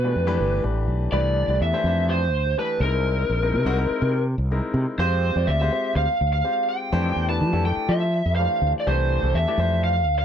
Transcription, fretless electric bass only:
0.00 0.14 B2 medium
0.16 0.37 F2 medium
0.40 0.62 G1 medium
0.64 0.86 A1 medium
0.88 1.10 B1 medium
1.12 1.45 C2 medium
1.48 1.59 C2 medium
1.61 1.72 E2 medium
1.84 2.32 F2 medium
2.32 2.54 D2 medium
2.80 3.23 C2 medium
3.29 3.55 A#1 medium
3.53 3.64 C3 medium
3.65 3.87 C2 medium
3.90 muted fretless electric bass stroke soft
4.02 4.34 C3 medium
4.38 4.60 C2 medium
4.74 4.85 C3 medium
4.98 5.31 F2 medium
5.36 5.46 F2 medium
5.48 5.69 D2 medium
5.95 6.06 D2 medium
6.21 6.42 D2 medium
6.93 7.14 F2 medium
7.16 7.42 E2 medium
7.41 7.51 F3 medium
7.53 7.74 F2 medium
7.77 muted fretless electric bass stroke soft
7.89 8.21 F3 medium
8.26 8.47 F2 medium
8.62 8.72 D2 medium
8.87 9.18 C2 medium
9.23 9.33 C2 medium
9.34 9.45 E2 medium
9.58 10.07 F2 medium
10.07 10.25 D2 medium

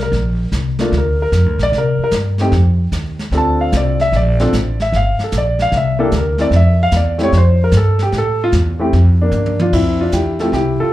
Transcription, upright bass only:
0.00 0.11 C2 medium
0.12 0.51 A#1 medium
0.52 0.91 C2 medium
0.92 1.31 D2 medium
1.32 1.46 F2 medium
1.46 1.58 D2 medium
1.58 1.71 A#1 medium
1.72 1.97 C3 medium
1.99 muted upright bass stroke soft
2.11 2.51 G2 medium
2.52 2.91 F2 medium
2.92 3.31 D#2 medium
3.31 3.71 D2 medium
3.73 4.12 C2 medium
4.12 4.51 A#1 medium
4.53 4.92 A1 medium
4.92 5.17 G1 medium
5.20 muted upright bass stroke soft
5.32 5.71 A#1 medium
5.72 6.11 C2 medium
6.12 6.50 D2 medium
6.51 6.91 F2 medium
6.92 7.31 E2 loud
7.32 7.71 F2 medium
7.72 8.11 G2 medium
8.12 8.52 A2 medium
8.53 8.92 E2 loud
8.93 9.31 F2 loud
9.31 9.71 G2 medium
9.73 10.12 F2 medium
10.13 10.52 E2 medium
10.52 10.77 C2 medium
10.80 muted upright bass stroke soft

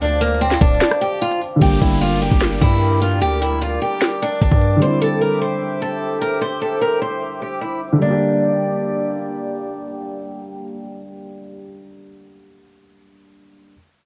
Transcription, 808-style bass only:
0.00 0.57 D2 loud
0.61 0.81 D1 loud
1.61 1.81 G1 loud
1.82 2.29 G1 loud
2.31 2.60 G1 loud
2.62 3.23 G2 loud
3.21 3.78 D2 loud
4.41 4.51 G1 loud
4.52 4.80 G2 loud

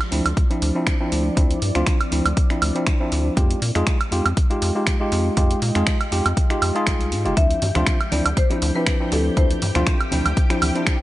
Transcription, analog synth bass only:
0.12 0.21 D2 medium
0.26 0.33 D2 medium
0.62 0.71 D2 loud
1.12 1.30 D2 loud
1.37 1.55 D2 medium
1.62 1.71 G2 medium
1.75 1.83 D2 medium
2.12 2.21 D2 medium
2.25 2.33 D2 loud
2.62 2.71 D2 loud
3.12 3.30 D2 medium
3.37 3.55 F2 medium
3.62 3.71 A#2 medium
3.75 3.83 F2 medium
4.12 4.21 F2 medium
4.25 4.33 F2 medium
4.62 4.71 F2 medium
5.12 5.30 F2 loud
5.37 5.55 F2 medium
5.62 5.71 A#2 medium
5.76 5.83 F2 medium
6.12 6.21 F2 medium
6.26 6.33 F2 medium
6.62 6.71 F2 loud
6.87 7.13 C2 medium
7.12 7.27 G#2 loud
7.26 7.33 F1 loud
7.37 7.55 D2 medium
7.62 7.71 G2 medium
7.76 7.83 D2 medium
8.12 8.21 D2 medium
8.26 8.33 D2 medium
8.62 8.71 D2 loud
9.12 9.30 D2 loud
9.37 9.55 D2 medium
9.62 9.71 G2 medium
9.76 9.83 D2 loud
10.12 10.21 D2 medium
10.26 10.33 D2 medium
10.62 10.71 D2 medium

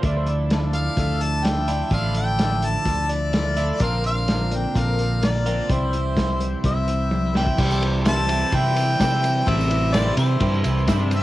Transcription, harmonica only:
0.74 1.24 F5 medium
1.22 1.46 A5 loud
1.45 1.92 G5 medium
1.93 2.15 F5 medium
2.17 2.67 G5 loud
2.66 3.13 A5 loud
3.11 3.81 D5 medium
3.83 4.04 F5 medium
4.06 4.57 F5 loud
4.55 4.80 G5 medium
4.79 5.27 F5 medium
5.25 5.74 D5 medium
5.72 6.49 C5 medium
6.66 7.32 E5 medium
7.36 7.80 G5 medium
8.08 8.56 A5 loud
8.55 9.50 G5 loud
9.48 9.96 E5 loud
9.95 10.17 D5 loud
10.18 10.62 C5 medium
11.15 11.22 F5 medium

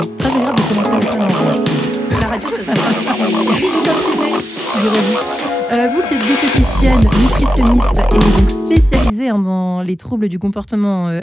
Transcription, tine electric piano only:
0.85 0.96 A3 medium
0.85 0.96 B3 medium
0.85 0.96 C#4 medium
0.85 0.96 G#4 medium
1.40 2.20 A3 medium
1.40 2.20 B3 medium
1.40 2.20 C#4 medium
1.40 2.20 G#4 medium
3.74 4.38 A3 medium
3.74 4.38 E4 medium
3.74 4.38 F#4 medium
3.74 4.38 G#4 medium
5.21 5.33 B3 medium
5.21 5.33 C#4 medium
5.21 5.33 F4 medium
5.21 5.33 G#4 medium
8.11 8.75 A3 medium
8.11 8.75 E4 medium
8.11 8.75 F#4 medium
8.11 8.75 G#4 medium

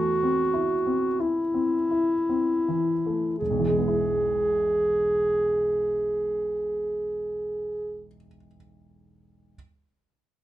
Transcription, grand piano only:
0.00 3.36 E2 soft
0.00 0.11 E3 soft
0.00 0.41 A3 soft
0.23 0.73 C4 soft
0.54 1.05 E4 soft
0.87 1.40 C4 soft
1.20 1.75 E4 soft
1.54 2.13 C4 soft
1.91 2.52 E4 soft
2.29 2.91 C4 soft
2.68 3.27 E3 soft
3.06 3.40 A3 soft
3.41 8.07 E1 soft
3.50 8.17 B1 soft
3.60 8.26 E3 soft
3.69 8.35 G#3 soft
3.79 8.45 B3 soft
3.88 8.54 E4 soft

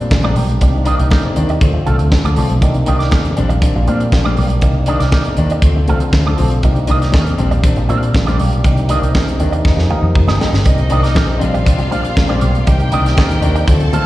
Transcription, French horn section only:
0.00 0.59 G3 medium
0.00 1.59 A#3 medium
0.00 1.59 D4 medium
0.62 1.61 C3 medium
0.62 1.61 D#4 medium
1.62 2.62 D3 medium
1.62 2.61 A3 medium
1.62 2.61 C4 medium
1.62 2.62 F4 medium
2.61 3.36 C3 medium
2.61 5.60 A#3 medium
2.61 5.60 D4 medium
2.61 3.36 D#4 medium
3.38 4.62 G3 medium
4.63 5.62 C3 medium
4.63 5.62 D#4 medium
5.64 6.63 D3 medium
5.64 6.63 A3 medium
5.64 6.63 C4 medium
5.64 6.63 F4 medium
6.64 7.38 C3 medium
6.64 9.63 A#3 medium
6.64 9.62 D4 medium
6.64 7.39 D#4 medium
7.39 8.63 G3 medium
8.65 9.65 C3 medium
8.65 10.48 D#4 medium
9.64 10.48 F3 medium
9.64 10.48 G4 medium
9.64 10.48 A#4 medium
10.65 11.40 C3 medium
10.65 11.38 A#3 medium
10.65 13.65 C4 medium
10.65 11.40 D#4 medium
11.39 12.65 G3 medium
11.39 13.65 A#3 medium
12.68 13.67 C3 medium
12.68 13.67 D#4 medium
13.68 14.05 D3 medium
13.68 14.05 A3 medium
13.68 14.05 C4 medium
13.68 14.05 F4 medium

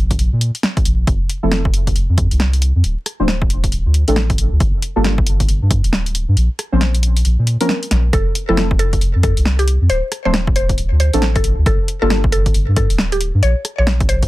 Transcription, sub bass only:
0.00 0.17 A#1 loud
0.19 0.31 A#1 medium
0.33 0.51 A#2 medium
0.85 1.05 A#1 medium
1.07 1.19 F1 medium
1.43 1.94 F1 loud
1.96 2.07 F1 medium
2.09 2.27 F2 medium
2.31 2.72 C2 loud
2.75 2.83 F2 medium
2.84 2.95 D1 medium
3.19 3.70 D1 loud
3.72 3.84 D1 medium
3.86 4.04 D2 medium
4.08 4.49 A1 loud
4.52 4.59 D2 loud
4.60 4.72 G1 loud
4.96 5.47 G1 loud
5.48 5.60 G1 medium
5.62 5.80 G2 medium
5.84 6.25 D1 loud
6.28 6.35 G2 loud
6.37 6.48 A#1 medium
6.72 7.23 A#1 loud
7.25 7.37 A#1 medium
7.39 7.57 A#2 medium
7.91 8.11 A#1 medium
8.13 8.25 F1 loud
8.49 9.00 F1 loud
9.01 9.13 F1 medium
9.15 9.33 F2 medium
9.37 9.78 C2 loud
9.81 9.88 F2 loud
9.90 10.01 D1 loud
10.25 10.76 D1 loud
10.78 10.90 D1 medium
10.91 11.10 D2 loud
11.13 11.55 A1 loud
11.58 11.65 D2 loud
11.66 11.78 G1 loud
12.02 12.52 G1 loud
12.54 12.66 G1 medium
12.68 12.86 G2 medium
12.90 13.31 D1 loud
13.34 13.41 G2 loud
13.43 13.54 A#1 loud
13.78 14.28 A#1 loud

